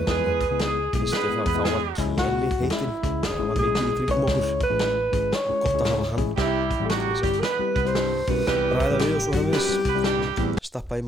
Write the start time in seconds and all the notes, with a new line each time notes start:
0.07 E2 G#3 B3 E4 G#4 B4, kick, snare, closed hi-hat
0.40 kick, closed hi-hat
0.49 C#2 G#3 B3 E4 G#4
0.59 G#4, snare, closed hi-hat
0.93 B1 G#3 B3 E4 G#4, kick, closed hi-hat
1.12 B3 B4, snare, closed hi-hat
1.29 G#3 B3 E4 G#4, muted fingered electric bass stroke
1.46 E2 B3 B4, kick, closed hi-hat
1.55 G#3 B3 E4 G#4
1.64 G#3 G#4, snare, closed hi-hat
1.98 C#2 G#3 C#4 E4 G#4, kick, closed hi-hat
2.18 F#4, kick, snare, closed hi-hat
2.51 kick, closed hi-hat
2.60 E2 G#3 C#4 E4 G#4
2.70 E4, snare, closed hi-hat
2.87 muted fingered electric bass stroke
3.03 C#2 G#3 C#4 E4 G#4, kick, closed hi-hat
3.23 G#4, snare, closed hi-hat
3.39 G#3 C#4 E4 G#4, muted fingered electric bass stroke
3.56 B1 G#4, kick, closed hi-hat
3.66 G#3 C#4 E4 G#4
3.75 snare, closed hi-hat
4.08 B1 G#3 C#4 E4 B4 C#5, kick, closed hi-hat
4.26 C#2 G#3 C#4 E4 G#4, kick, snare, closed hi-hat
4.60 B4, kick, closed hi-hat
4.70 A1 G#3 C#4 E4 G#4
4.79 snare, closed hi-hat
5.12 G#1 G#3 C#4 E4 G#4, kick, closed hi-hat
5.33 C#5, snare, closed hi-hat
5.49 G#3 C#4 E4 G#4, muted fingered electric bass stroke
5.65 C#2, kick, closed hi-hat
5.73 G#3 C#4 E4 G#4
5.85 snare, closed hi-hat
6.02 snare
6.17 A1 G#3 C#4 E4 G#4, kick, closed hi-hat
6.36 C2 C3 G3 C4 E4 G4, kick, snare, closed hi-hat
6.41 E4
6.71 kick, closed hi-hat
6.80 A1 G3 C4 E4 G4
6.85 A4
6.90 F#3 F#4 G4, snare, closed hi-hat
7.22 G1 G3 C4 E4 G4, kick, closed hi-hat
7.33 closed hi-hat
7.39 B3 A#4 B4, snare, closed hi-hat
7.44 B4
7.59 G3 C4 E4 G4, muted fingered electric bass stroke
7.74 C2 B3 B4, kick, closed hi-hat
7.84 G3 C4 E4 G4 C5, closed hi-hat
7.95 G2, snare, closed hi-hat
8.27 B1 F#2 G3 C4 E4 G4 B4, kick, closed hi-hat
8.46 C2 E2 G3 C4 E4 G4 B4, kick, snare, closed hi-hat
8.80 kick, closed hi-hat
8.89 A1 G3 C4 E4 G4
8.99 G4, snare, closed hi-hat
9.33 G1 G3 C4 E4 G4, kick, closed hi-hat
9.52 F#2 B3 B4, snare, closed hi-hat
9.68 G3 C4 E4 G4, muted fingered electric bass stroke
9.85 C2 B3 B4, kick, closed hi-hat
9.95 G3 C4 E4 G4
10.04 G2 G3 G4, snare, closed hi-hat
10.21 snare
10.37 A1 E2 G3 C4 E4 G4, kick, closed hi-hat